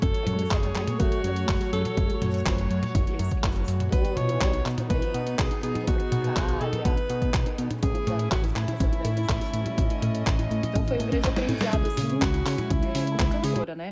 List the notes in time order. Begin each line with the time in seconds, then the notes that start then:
0.02 F#1 F#3 A3 C#4 F#4 A4 C#5, kick, closed hi-hat
0.14 F#4, closed hi-hat
0.27 F#2 A4, closed hi-hat, high tom
0.39 closed hi-hat
0.51 F#1 G#4, kick, clap, closed hi-hat
0.63 F#4, closed hi-hat
0.75 F#2, clap, closed hi-hat
0.88 F#4, closed hi-hat, high tom
1.00 F#1 C#4 F#4, kick, closed hi-hat
1.12 F#4, closed hi-hat
1.24 F#2, closed hi-hat
1.36 C#5, closed hi-hat
1.49 F#1, kick, clap, closed hi-hat
1.61 closed hi-hat
1.73 F#2 A4, closed hi-hat
1.85 F#4, closed hi-hat, high tom
1.97 F#1 C#4, kick, closed hi-hat
2.10 F#4, closed hi-hat
2.22 F#2 A4, closed hi-hat, high tom
2.34 closed hi-hat
2.46 F#1 A4, kick, clap, closed hi-hat
2.58 F#4, closed hi-hat
2.70 F#2 A#5, closed hi-hat
2.83 F#4, closed hi-hat, high tom
2.95 F#1 C#4, kick, closed hi-hat
3.07 F#4, closed hi-hat
3.19 F#2 A4, closed hi-hat
3.31 C#5, kick, closed hi-hat
3.44 F#1 A4, kick, clap, closed hi-hat
3.56 F#4, closed hi-hat
3.68 F#2, closed hi-hat
3.80 F#4, closed hi-hat, high tom
3.92 B1 B3 D#4 B4, kick, closed hi-hat
4.05 D#4, closed hi-hat
4.17 B2 F#4 C#5, closed hi-hat, high tom
4.29 B4, closed hi-hat
4.41 B1 F#4, kick, clap, closed hi-hat
4.53 D#4, closed hi-hat
4.66 B2, clap, closed hi-hat
4.78 D#4, closed hi-hat, high tom
4.90 B1 B3 B4, kick, closed hi-hat
5.02 D#4, closed hi-hat
5.14 B2 F#4, closed hi-hat
5.27 B4, closed hi-hat
5.39 B1 F#4 G#4, kick, clap, closed hi-hat
5.51 D#4, closed hi-hat
5.63 B2 G#4 A#5, closed hi-hat
5.75 D#4, closed hi-hat, high tom
5.87 B1 B3 F#4 G#4, kick, closed hi-hat
6.00 D#4, closed hi-hat
6.12 B2 F#4, closed hi-hat, high tom
6.24 B4, closed hi-hat
6.36 B1 F#4, kick, clap, closed hi-hat
6.48 D#4, closed hi-hat
6.61 B2 A4 A#5, closed hi-hat
6.73 D#4, closed hi-hat, high tom
6.85 B1 B3 B4, kick, closed hi-hat
6.97 D#4, closed hi-hat
7.10 B2 F#4, closed hi-hat
7.22 kick, closed hi-hat
7.34 B1 F#4, kick, clap, closed hi-hat
7.46 D#4, closed hi-hat
7.58 B2 A#5, closed hi-hat
7.70 D#4, closed hi-hat, high tom
7.83 A1 A3 C#4 E4 G#4, kick, closed hi-hat
7.95 E4, closed hi-hat
8.07 A2 A4, closed hi-hat, high tom
8.19 C#5, closed hi-hat
8.31 A1 F#4 A4, kick, clap, closed hi-hat
8.44 E4, closed hi-hat
8.56 A2 E4 A#5, clap, closed hi-hat
8.68 E4, closed hi-hat, high tom
8.80 A1 C#4, kick, closed hi-hat
8.92 E4, closed hi-hat
9.05 A2 A4, closed hi-hat
9.17 C#5, closed hi-hat
9.29 A1 A4, kick, clap, closed hi-hat
9.41 E4, closed hi-hat
9.54 A2 A#5, closed hi-hat
9.66 E4, closed hi-hat, high tom
9.78 A1 C#4 D#5, kick, closed hi-hat
9.90 E4, closed hi-hat
10.02 A2 A4, closed hi-hat, high tom
10.15 C#5, closed hi-hat
10.27 A1 A4, kick, clap, closed hi-hat
10.39 E4, closed hi-hat
10.51 A2 A#5, closed hi-hat
10.63 E4, closed hi-hat, high tom
10.75 A1 C#4, kick, closed hi-hat, reverse cymbal
10.88 E4, closed hi-hat
11.00 A2 A5, closed hi-hat
11.12 C#4, kick, closed hi-hat
11.24 A1 C#5, kick, clap, closed hi-hat
11.36 E4, snare, closed hi-hat
11.49 A2 E4, closed hi-hat, high tom
11.61 A4, snare, closed hi-hat, high tom
11.73 C#2 G#3 C#4 E4 G#4, kick, closed hi-hat
11.85 E4, closed hi-hat
11.97 C#3 G#4, open hi-hat, high tom
12.09 C#5, closed hi-hat
12.22 C#2 F#4 G#4, kick, clap, closed hi-hat
12.34 E4, closed hi-hat
12.46 C#3, clap, open hi-hat
12.58 E4, closed hi-hat, high tom
12.70 C#2 C#4 E4, kick, closed hi-hat
12.83 E4, closed hi-hat
12.95 C#3 G#4, open hi-hat
13.07 C#5, closed hi-hat
13.19 C#2 G#4, kick, clap, closed hi-hat
13.31 E4, closed hi-hat
13.44 C#3 G#4 A#5, open hi-hat
13.56 E4, closed hi-hat, high tom